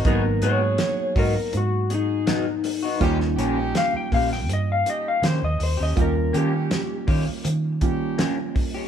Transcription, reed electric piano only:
\new Staff \with { instrumentName = "Reed electric piano" } { \time 4/4 \key ees \mixolydian \tempo 4 = 81 <ges bes ces' ees'>1 | <g bes des' f'>1 | <g bes des' f'>2~ <g bes des' f'>8 <g bes des' f'>4. | }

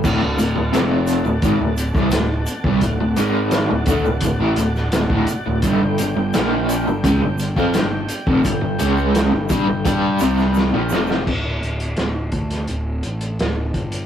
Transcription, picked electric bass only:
\new Staff \with { instrumentName = "Picked electric bass" } { \clef bass \time 4/4 \key d \mixolydian \tempo 4 = 85 d,,16 d,,16 d,,16 d,,16 f,,8. d,,16 gis,,16 d,,8 c,16 d,,8 r16 c,16 | d,,16 d,,16 gis,,8. d,,16 d,16 d,,16 d,,16 a,,16 d,,8 d,,16 d,,16 r16 d,,16 | g,,16 g,,16 g,,16 g,,16 bes,,8. g,,16 cis,16 g,,8 f,16 g,,8 r16 f,,16 | g,,16 g,,16 cis,8. g,,16 g,16 g,,16 g,8 c,8. bes,,16 f,,8 |
d,,8 d,,8 d,,8 d,8 d,,8 a,,8 d,,8 g,,8 | }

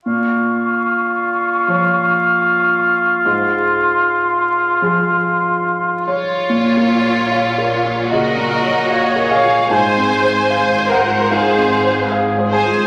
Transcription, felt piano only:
\new Staff \with { instrumentName = "Felt piano" } { \time 4/4 \key bes \minor \tempo 4 = 75 << { r1 | r2. r8 des''8~ | des''2 ees''4. f''8 | aes''4. ges''8 f''4 r8 aes''8 | } \\ { bes,2 <f f' des''>2 | aes,2 <f f' aes'>2 | \tuplet 3/2 { bes,8 bes8 des''8 f''8 bes'8 f'8 des8 bes8 des''8 f''8 bes'8 f'8 } | \tuplet 3/2 { aes,8 c'8 c''8 f''8 c''8 f'8 aes,8 c'8 c''8 f''8 c''8 f'8 } | } >> }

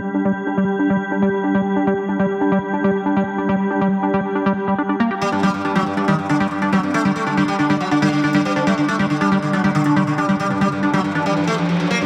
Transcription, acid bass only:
\new Staff \with { instrumentName = "Acid bass" } { \time 4/4 \key c \dorian \tempo 4 = 139 r16 d'16 g16 r16 d'16 g16 r16 d'16 g16 r16 d'16 g16 r16 d'16 g16 r16 | d'16 g16 r16 d'16 g16 r16 d'16 g16 r16 d'16 g16 r16 d'16 g16 r16 d'16 | g16 r16 d'16 g16 r16 d'16 g16 r16 d'16 g16 r16 g16 d'16 d'16 bes16 g'16 | r16 d'16 g16 r16 d'16 g16 r16 d'16 g16 r16 d'16 g16 r16 d'16 g16 r16 |
d'16 g16 r16 d'16 g16 r16 d'16 g16 r16 d'16 g16 r16 d'16 g16 r16 d'16 | g16 r16 d'16 g16 r16 d'16 g16 r16 d'16 g16 r16 d'16 g16 r16 d'16 g16 | r16 d'16 g16 r16 d'16 g16 r16 d'16 r2 | }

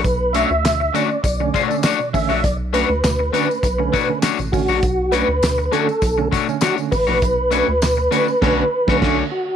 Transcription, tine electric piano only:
\new Staff \with { instrumentName = "Tine electric piano" } { \time 4/4 \key b \minor \tempo 4 = 100 b,16 r16 <a cis'>16 r16 b,16 r16 <d a cis'>16 <a cis'>16 r16 <d a cis'>16 b,16 <d a cis'>16 <a cis'>16 b,16 <d a cis'>16 r16 | b,16 r16 <a cis'>16 r16 b,16 r16 <d a cis'>16 <a cis'>16 r16 <d a cis'>16 b,16 <d a cis'>16 <a cis'>16 b,16 <d a cis'>16 r16 | b,16 r16 <a cis'>16 r16 b,16 r16 <d a cis'>16 <a cis'>16 r16 <d a cis'>16 b,16 <d a cis'>16 r16 <d a cis'>16 r16 b,16 | b,16 r16 <a cis'>16 r16 b,16 r16 <d a cis'>16 <a cis'>16 <d a cis'>8 r16 <d a cis'>16 <d a cis'>8 r8 | }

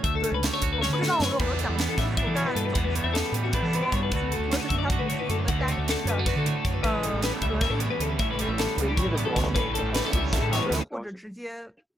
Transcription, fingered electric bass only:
\new Staff \with { instrumentName = "Fingered electric bass" } { \clef bass \time 7/8 \key d \major \tempo 4 = 154 d,8 r16 cis,8 r16 d,8. d8 r16 fis,16 r16 | e,8. e,8 r16 a,8. e8 r16 g,8 | e,8. e,8 r16 a,8. e8 r16 g,8 | d,8. d,8 r16 fis,8. d8 r16 fis,8 |
d,8. d,8 r16 fis,8. d8 r16 fis,8 | a,,8. a,,8 r16 cis,8. a,8 r16 d,8 | a,,8. a,,8 r16 cis,8. a,8 r16 d,8 | a,,8. a,,8 r16 cis,8. a,8 r16 d,8 | }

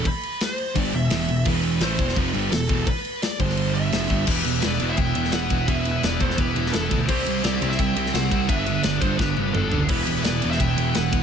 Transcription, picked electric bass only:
\new Staff \with { instrumentName = "Picked electric bass" } { \clef bass \time 4/4 \key e \minor \tempo 4 = 171 r2 g,,8 e,,8 e,,8 e,,8 | e,,4 a,,8 e,,8 f,,8 g,,8 e,,8 e,,8 | r4. g,,4. f,,8 g,,8 | e,,8 e,,8 e,,8 e,,8 e,,8 e,,8 e,,8 e,,8 |
e,,4 e,,8 e,,8 e,,8 e,,8 e,,8 d,8 | c,8 c,8 c,8 c,8 c,8 c,8 c,8 c,8 | g,,4 g,,8 g,,8 g,,8 g,,8 g,,8 fis,,8 | e,,8 e,,8 e,,8 e,,8 e,,8 e,,8 e,,8 e,,8 | }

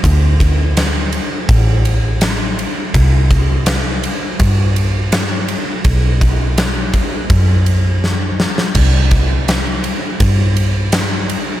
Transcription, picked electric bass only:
\new Staff \with { instrumentName = "Picked electric bass" } { \clef bass \time 4/4 \key d \mixolydian \tempo 4 = 83 d,2 a,,2 | c,2 g,2 | b,,2 fis,2 | c,2 g,2 | }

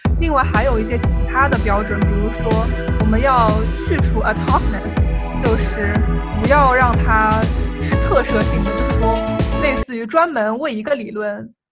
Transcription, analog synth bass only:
\new Staff \with { instrumentName = "Analog synth bass" } { \clef bass \time 4/4 \key a \mixolydian \tempo 4 = 122 e,16 e,16 r16 e,16 e,,16 b,,16 r16 e,16 e,,16 e,,16 r16 e,,16 e,16 e,16 r16 e,16 | e,16 e,16 r16 e,,16 e,16 e,16 r16 e,16 e,16 e,16 r16 e,,16 e,16 e,16 r16 e,16 | e,16 e,16 r16 e,16 e,,16 b,,16 r16 e,16 e,,16 e,,16 r16 e,,16 e,16 e,16 r16 e,16 | e,16 e,16 r16 e,,16 e,16 e,16 r16 e,16 e,16 e,16 r16 e,,16 e,16 e,16 r16 e,16 |
a,,16 a,,16 r16 a,,16 a,16 e,16 r16 a,,16 a,16 a,16 r16 a,16 a,,16 a,,16 r16 a,,16 | }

